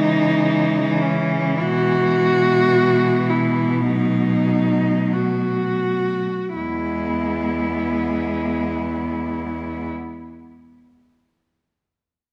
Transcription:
0.00 1.63 C#3 soft
0.00 3.87 E3 medium
0.00 3.83 G#3 medium
0.00 1.03 D#4 medium
1.01 1.62 C#4 medium
1.61 6.28 B2 medium
1.61 3.31 F#4 medium
3.29 3.87 E4 medium
3.87 6.24 F#3 soft
3.87 6.24 A3 soft
3.87 5.15 D#4 medium
5.13 6.55 F#4 medium
6.56 9.88 E2 soft
6.56 9.88 G#3 soft
6.56 9.89 B3 soft
6.56 9.88 E4 soft

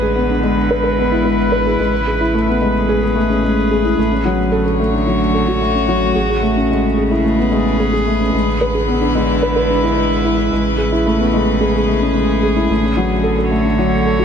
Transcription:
0.00 1.76 A1 medium
0.00 1.79 D3 medium
0.00 0.49 G#4 medium
0.00 0.15 G#4 medium
0.00 0.71 B4 medium
0.00 4.84 B4 medium
0.16 0.28 B3 medium
0.27 1.79 G#3 medium
0.27 0.37 D4 medium
0.43 0.56 G#3 medium
0.43 2.67 E4 medium
0.71 0.82 B4 medium
0.84 0.97 B4 medium
0.99 1.11 B3 medium
1.12 1.24 E4 medium
1.25 1.38 G#3 medium
1.52 1.65 B4 medium
1.67 1.79 G#4 medium
1.79 3.95 A1 medium
1.79 3.97 C#3 medium
1.79 1.92 G#3 medium
2.07 2.20 G#4 medium
2.21 2.33 E4 medium
2.34 2.47 A3 medium
2.48 2.56 B3 medium
2.61 2.74 G#3 medium
2.76 4.84 G#4 medium
2.89 3.01 G#4 medium
3.03 3.15 G#4 medium
3.15 3.28 A3 medium
3.30 3.42 C#4 medium
3.43 3.56 G#3 medium
3.71 3.84 G#4 medium
3.85 3.97 E4 medium
3.98 6.13 A1 medium
3.98 6.16 D3 medium
3.98 4.11 A3 medium
4.11 4.19 C#4 medium
4.25 4.38 F#3 medium
4.52 4.64 A4 medium
4.62 4.78 A4 medium
4.62 6.81 C#5 medium
4.79 4.92 A3 medium
4.93 5.06 D4 medium
4.93 7.03 F#4 medium
5.07 5.20 F#3 medium
5.34 5.47 A4 medium
5.48 5.61 F#4 medium
5.61 5.74 A3 medium
5.75 5.83 C#4 medium
5.88 6.01 F#3 medium
6.15 8.31 A1 medium
6.15 8.34 C#3 medium
6.15 6.28 G#4 medium
6.29 6.42 G#4 medium
6.42 6.56 A3 medium
6.57 6.70 C#4 medium
6.71 6.84 G#3 medium
6.97 7.10 G#4 medium
7.11 7.24 E4 medium
7.11 9.21 G#4 medium
7.11 13.57 B4 medium
7.25 7.38 A3 medium
7.38 7.46 B3 medium
7.52 7.65 G#3 medium
7.80 7.92 G#4 medium
7.94 8.06 G#4 medium
8.07 8.20 A3 medium
8.21 8.33 C#4 medium
8.33 10.49 A1 medium
8.33 10.52 D3 medium
8.33 8.46 G#3 medium
8.61 8.74 B4 medium
8.75 8.88 G#4 medium
8.85 9.01 B3 medium
8.85 11.40 E4 medium
9.01 10.52 G#3 soft
9.01 9.09 D4 medium
9.15 9.28 G#3 medium
9.42 9.55 B4 medium
9.56 9.69 B4 medium
9.70 9.83 D4 medium
9.83 9.96 E4 medium
9.96 10.10 G#3 medium
10.24 10.36 E4 medium
10.38 10.51 E4 medium
10.52 12.68 A1 medium
10.52 12.70 C#3 medium
10.52 10.65 G#3 medium
10.78 10.91 G#4 medium
10.92 11.05 E4 medium
11.06 11.19 A3 medium
11.20 11.28 B3 medium
11.34 11.47 G#3 medium
11.49 13.52 G#4 medium
11.61 11.73 G#4 medium
11.75 11.88 G#4 medium
11.88 12.01 A3 medium
12.02 12.15 C#4 medium
12.15 12.28 G#3 medium
12.43 12.56 G#4 medium
12.56 12.69 E4 medium
12.70 14.25 A1 medium
12.70 14.25 D3 medium
12.70 12.83 A3 medium
12.83 12.91 C#4 medium
12.97 13.10 F#3 medium
13.23 13.36 A4 medium
13.29 14.25 F#4 medium
13.38 13.51 A4 medium
13.51 13.64 A3 medium
13.51 14.25 C#5 medium
13.65 13.78 D4 medium
13.78 13.92 F#3 medium
14.06 14.19 A4 medium
14.19 14.25 F#4 medium

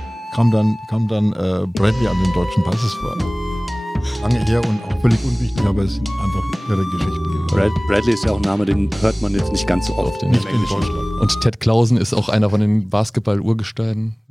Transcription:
0.00 1.30 A5 loud
1.75 2.48 A1 loud
1.75 3.19 A3 medium
1.75 3.20 G4 medium
1.75 3.21 B4 medium
1.75 2.69 B5 loud
1.75 kick loud
1.75 closed hi-hat medium
1.75 crash loud
1.80 3.21 C5 medium
2.25 closed hi-hat medium
2.72 3.22 D6 loud
2.72 snare loud
2.72 closed hi-hat medium
3.00 3.08 F1 soft
3.15 5.51 F3 medium
3.15 5.53 D#4 medium
3.20 3.63 F1 loud
3.20 5.55 F4 medium
3.20 3.70 C6 loud
3.20 kick loud
3.20 closed hi-hat medium
3.25 5.56 G#4 medium
3.67 3.78 C2 medium
3.67 4.10 A#5 loud
3.67 closed hi-hat medium
3.95 4.39 C2 medium
3.95 kick loud
4.11 4.18 A#5 medium
4.15 5.11 G#5 medium
4.15 closed hi-hat soft
4.31 closed hi-hat medium
4.42 kick loud
4.47 closed hi-hat medium
4.63 snare loud
4.63 closed hi-hat medium
4.90 5.08 G1 medium
4.90 kick medium
5.10 5.54 A#1 medium
5.10 snare medium
5.10 open hi-hat medium
5.55 6.49 B1 loud
5.55 6.99 B2 medium
5.55 7.00 A3 medium
5.55 6.98 D4 medium
5.55 kick loud
5.55 closed hi-hat medium
5.59 7.02 C#4 medium
5.59 5.70 B5 loud
6.06 6.56 C#6 loud
6.06 closed hi-hat medium
6.53 7.31 D6 loud
6.53 snare loud
6.53 closed hi-hat medium
6.96 9.32 E3 medium
6.96 9.34 D4 medium
7.01 7.92 E2 loud
7.01 9.36 F#4 medium
7.01 kick loud
7.01 closed hi-hat medium
7.06 9.37 G4 medium
7.30 7.51 C#6 loud
7.49 8.44 B5 medium
7.49 closed hi-hat medium
7.76 kick loud
7.96 8.07 D2 soft
7.96 closed hi-hat soft
8.12 closed hi-hat medium
8.23 8.42 D2 loud
8.23 kick loud
8.28 closed hi-hat medium
8.43 snare loud
8.43 closed hi-hat medium
8.71 8.89 D2 medium
8.71 kick medium
8.92 9.35 G#1 medium
8.92 snare medium
8.92 open hi-hat medium
9.37 10.10 A1 loud
9.37 10.81 A3 medium
9.37 10.81 G4 medium
9.37 10.82 A4 medium
9.37 10.31 A5 medium
9.37 kick loud
9.37 closed hi-hat medium
9.42 10.83 C5 medium
9.87 closed hi-hat medium
10.34 10.85 C6 loud
10.34 snare loud
10.34 closed hi-hat medium
10.62 10.70 F1 soft
10.77 11.46 F3 medium
10.77 11.46 D#4 medium
10.82 11.25 F1 loud
10.82 11.46 G4 medium
10.82 11.12 D6 loud
10.82 kick loud
10.82 closed hi-hat medium
10.87 11.46 G#4 medium
11.11 11.46 D#6 loud
11.30 11.41 C2 soft
11.30 closed hi-hat medium

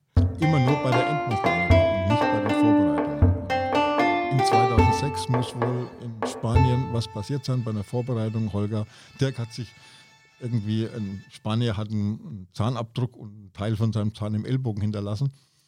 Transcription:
0.17 tombak dum medium
0.42 0.66 C4 medium
0.67 0.92 D4 medium
0.67 tombak tek medium
0.81 tombak ka soft
0.92 1.28 F4 medium
0.92 tombak tek medium
1.18 tombak ka soft
1.31 1.44 G4 medium
1.44 1.71 F4 medium
1.44 tombak tek medium
1.70 2.09 E4 medium
1.70 tombak dum medium
2.10 2.22 D4 medium
2.21 2.47 C4 medium
2.21 tombak tek medium
2.33 tombak ka soft
2.46 3.20 D4 medium
2.46 tombak tek medium
2.72 tombak ka soft
2.98 tombak tek medium
3.22 tombak dum medium
3.50 3.75 C4 medium
3.73 4.01 D4 medium
3.73 tombak tek medium
3.86 tombak ka soft
3.98 4.40 F4 medium
3.98 tombak tek medium
4.24 tombak ka soft
4.39 4.52 G4 medium
4.52 4.78 G4 medium
4.52 tombak tek medium
4.78 5.89 A4 medium
4.78 tombak dum medium
5.06 tombak ka soft
5.34 tombak tek medium
5.48 tombak ka soft
5.62 tombak tek medium
5.93 tombak ka soft
6.22 tombak tek medium
6.55 11.24 A4 medium
6.55 tombak dum medium

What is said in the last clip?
immer nur bei der Endmaßnahme war und nicht bei den Vorbereitungen. Und in, in, 2006 muss wohl in Spanien was passiert sein bei einer Vorbereitung. Holger Dirk hat sich irgendwie, ein Spanier hat einen Zahnabdruck und einen Teil von seinem Zahn im Ellbogen hinterlassen.